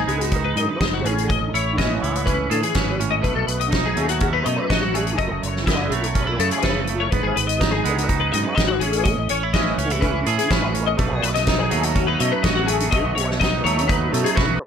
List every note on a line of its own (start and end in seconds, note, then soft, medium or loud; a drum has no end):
0.00 0.56 G#2 medium
0.00 0.32 D#4 soft
0.00 0.21 G#4 medium
0.08 0.52 C#2 medium
0.08 1.02 G#3 soft
0.08 1.05 B3 soft
0.08 closed hi-hat soft
0.21 0.45 F#4 medium
0.21 closed hi-hat soft
0.32 1.03 D#4 soft
0.32 kick medium
0.32 closed hi-hat medium
0.44 0.56 B4 medium
0.56 0.80 F#2 medium
0.56 0.67 G#2 medium
0.56 0.69 D#5 medium
0.56 closed hi-hat soft
0.69 0.81 B4 medium
0.80 1.03 F#1 medium
0.80 1.04 G#2 soft
0.80 0.93 D#5 medium
0.80 kick medium
0.80 snare medium
0.80 closed hi-hat soft
0.94 1.05 F#4 medium
1.04 1.37 A1 medium
1.04 2.97 A2 medium
1.04 1.77 C#4 soft
1.04 1.30 G#4 medium
1.04 closed hi-hat soft
1.18 closed hi-hat soft
1.29 1.54 D#5 medium
1.29 kick loud
1.29 closed hi-hat soft
1.41 1.52 A1 medium
1.54 1.98 A1 medium
1.54 2.01 E4 soft
1.54 1.78 C#5 medium
1.54 closed hi-hat soft
1.77 2.24 E3 medium
1.77 2.25 C#4 medium
1.77 2.01 D#5 medium
1.77 kick medium
1.77 snare medium
1.77 closed hi-hat soft
2.01 2.47 C#2 medium
2.01 2.97 E4 soft
2.01 2.26 C#5 medium
2.01 closed hi-hat soft
2.16 closed hi-hat soft
2.25 2.96 E3 medium
2.25 2.74 C#4 soft
2.25 2.50 B4 medium
2.25 kick medium
2.25 closed hi-hat medium
2.50 2.62 A2 medium
2.50 2.96 G#4 soft
2.50 2.62 A4 medium
2.50 closed hi-hat soft
2.63 2.75 G#4 medium
2.63 closed hi-hat soft
2.75 3.20 G#1 medium
2.75 2.96 C#4 medium
2.75 3.00 B4 medium
2.75 kick medium
2.75 snare medium
2.75 closed hi-hat soft
2.99 3.21 A2 medium
2.99 3.21 C#4 medium
2.99 closed hi-hat soft
3.11 3.23 D#5 medium
3.22 3.35 B1 medium
3.22 4.44 B2 medium
3.22 3.97 A3 soft
3.22 3.35 B4 medium
3.22 kick medium
3.22 closed hi-hat medium
3.35 3.47 B1 medium
3.35 3.47 A4 medium
3.47 3.93 B1 medium
3.47 3.60 B4 medium
3.47 closed hi-hat medium
3.60 3.84 D#5 medium
3.60 closed hi-hat soft
3.71 4.21 D#4 medium
3.71 kick medium
3.71 snare medium
3.71 closed hi-hat soft
3.86 4.10 G#4 medium
3.96 4.41 D#2 medium
3.96 5.70 F#3 soft
3.96 4.43 A3 soft
3.96 closed hi-hat soft
4.09 4.33 F#4 medium
4.09 closed hi-hat medium
4.20 4.33 C#4 soft
4.20 kick loud
4.20 closed hi-hat medium
4.33 5.18 D#4 soft
4.33 4.45 B4 medium
4.44 5.14 F#2 medium
4.44 4.57 B2 medium
4.44 4.93 A3 soft
4.44 4.57 D#5 medium
4.44 closed hi-hat soft
4.58 4.70 B4 medium
4.70 5.15 A1 medium
4.70 6.64 F#4 soft
4.70 4.82 D#5 medium
4.70 kick medium
4.70 snare medium
4.70 closed hi-hat medium
4.82 4.94 F#4 medium
4.94 5.17 A3 soft
4.94 5.18 G#4 medium
4.94 closed hi-hat medium
5.07 closed hi-hat soft
5.18 5.30 F#1 medium
5.18 7.09 F#2 medium
5.18 5.90 A3 soft
5.18 5.43 D#5 medium
5.18 kick medium
5.18 closed hi-hat medium
5.31 5.42 F#1 medium
5.43 5.87 F#1 medium
5.43 5.66 C#5 medium
5.43 closed hi-hat soft
5.57 snare soft
5.66 6.15 E4 soft
5.66 5.91 D#5 medium
5.66 kick medium
5.66 snare loud
5.66 closed hi-hat medium
5.90 6.35 B1 medium
5.90 7.09 F#3 medium
5.90 6.39 A3 medium
5.90 6.15 C#5 medium
5.90 closed hi-hat soft
6.04 closed hi-hat soft
6.15 6.27 C#4 soft
6.15 6.40 B4 medium
6.15 kick medium
6.15 closed hi-hat medium
6.27 7.12 E4 soft
6.39 6.50 F#2 medium
6.39 7.09 C#3 medium
6.39 6.88 A3 soft
6.39 6.52 A4 medium
6.39 closed hi-hat soft
6.51 6.64 G#4 medium
6.51 closed hi-hat soft
6.62 7.09 F#1 medium
6.62 7.10 A4 medium
6.62 6.87 B4 medium
6.62 kick loud
6.62 snare medium
6.62 closed hi-hat soft
6.87 7.12 A3 soft
6.87 closed hi-hat soft
7.00 7.11 C#5 medium
7.11 7.24 G#1 medium
7.11 8.32 G#2 medium
7.11 7.85 B3 soft
7.11 7.24 B4 medium
7.11 kick medium
7.11 closed hi-hat medium
7.23 7.35 G#1 medium
7.23 7.36 G#4 medium
7.36 7.81 G#1 medium
7.36 7.47 B4 medium
7.36 closed hi-hat medium
7.47 7.72 D#5 medium
7.47 closed hi-hat medium
7.61 8.07 D#4 medium
7.61 kick loud
7.61 snare medium
7.61 closed hi-hat medium
7.71 7.96 G#4 medium
7.84 8.30 C#2 medium
7.84 8.78 G#3 medium
7.84 8.82 B3 soft
7.84 closed hi-hat soft
7.96 8.21 F#4 medium
7.96 closed hi-hat soft
8.09 8.79 D#4 soft
8.09 kick loud
8.09 closed hi-hat medium
8.20 8.32 B4 medium
8.32 8.56 F#2 medium
8.32 8.45 G#2 medium
8.32 8.44 D#5 medium
8.32 closed hi-hat medium
8.44 8.55 B4 medium
8.55 8.80 G#1 medium
8.55 8.81 G#2 medium
8.55 8.68 D#5 medium
8.55 kick medium
8.55 snare medium
8.55 closed hi-hat medium
8.67 8.81 F#4 medium
8.80 9.15 A1 medium
8.80 10.71 A2 medium
8.80 9.29 C#4 soft
8.80 9.05 G#4 medium
8.80 closed hi-hat medium
8.93 closed hi-hat medium
9.04 9.29 D#5 medium
9.04 kick loud
9.04 closed hi-hat medium
9.18 9.29 A1 medium
9.29 9.75 A1 medium
9.29 9.43 C#4 medium
9.29 9.53 C#5 medium
9.29 closed hi-hat medium
9.43 9.78 E4 soft
9.54 10.02 E3 medium
9.54 9.77 C#4 medium
9.54 9.78 D#5 medium
9.54 kick medium
9.54 snare medium
9.54 closed hi-hat medium
9.78 10.22 C#2 medium
9.78 9.91 C#4 medium
9.78 10.02 C#5 medium
9.78 closed hi-hat soft
9.90 10.75 E4 soft
9.90 closed hi-hat soft
10.01 10.72 E3 medium
10.01 10.49 C#4 medium
10.01 10.25 B4 medium
10.01 kick loud
10.01 closed hi-hat medium
10.25 10.38 A2 medium
10.25 10.72 G#4 medium
10.25 10.37 A4 medium
10.25 closed hi-hat medium
10.38 10.51 G#4 medium
10.38 closed hi-hat medium
10.50 10.95 A1 medium
10.50 10.72 C#4 medium
10.50 10.75 B4 medium
10.50 kick loud
10.50 snare loud
10.50 closed hi-hat medium
10.73 10.95 A2 medium
10.73 10.96 C#4 medium
10.73 closed hi-hat soft
10.87 10.99 D#5 medium
10.97 11.10 B1 medium
10.97 12.18 B2 medium
10.97 11.71 A3 medium
10.97 11.11 B4 medium
10.97 kick loud
10.97 closed hi-hat medium
11.11 11.22 B1 medium
11.11 11.22 G#4 medium
11.22 11.67 B1 medium
11.22 11.34 B4 medium
11.22 closed hi-hat medium
11.35 11.59 D#5 medium
11.35 snare soft
11.35 closed hi-hat medium
11.47 11.95 D#4 medium
11.47 kick medium
11.47 snare medium
11.47 closed hi-hat medium
11.59 11.84 G#4 medium
11.71 12.16 D#2 medium
11.71 12.88 F#3 medium
11.71 12.19 A3 medium
11.71 closed hi-hat medium
11.83 12.07 F#4 medium
11.83 closed hi-hat medium
11.95 12.08 C#4 medium
11.95 kick loud
11.95 closed hi-hat medium
12.07 12.92 D#4 soft
12.07 12.20 B4 medium
12.19 12.89 F#2 medium
12.19 12.31 B2 medium
12.19 12.68 A3 soft
12.19 12.31 D#5 medium
12.19 closed hi-hat medium
12.32 12.44 B4 medium
12.43 12.88 A1 medium
12.43 14.35 F#4 medium
12.43 12.55 D#5 medium
12.43 kick loud
12.43 snare loud
12.43 closed hi-hat medium
12.55 12.67 F#4 medium
12.66 12.92 A3 medium
12.66 12.91 G#4 medium
12.66 closed hi-hat medium
12.80 closed hi-hat medium
12.91 13.03 B1 medium
12.91 14.12 B2 medium
12.91 13.64 A3 medium
12.91 13.15 D#5 medium
12.91 kick loud
12.91 closed hi-hat medium
13.04 13.15 B1 medium
13.15 13.60 B1 medium
13.15 13.39 C#5 medium
13.15 closed hi-hat medium
13.31 snare soft
13.40 13.87 D#4 medium
13.40 13.64 D#5 medium
13.40 kick loud
13.40 snare loud
13.40 closed hi-hat medium
13.64 14.08 D#2 medium
13.64 14.59 F#3 medium
13.64 14.13 A3 medium
13.64 13.88 C#5 medium
13.64 closed hi-hat soft
13.79 closed hi-hat medium
13.88 14.59 D#4 medium
13.88 14.12 B4 medium
13.88 kick loud
13.88 closed hi-hat medium
14.12 14.59 F#2 medium
14.12 14.24 B2 medium
14.12 14.59 A3 medium
14.12 14.24 A4 medium
14.12 closed hi-hat medium
14.24 14.35 G#4 medium
14.24 closed hi-hat medium
14.35 14.59 B1 medium
14.35 14.59 F#4 medium
14.35 14.59 B4 medium
14.35 kick loud
14.35 snare medium
14.50 high tom soft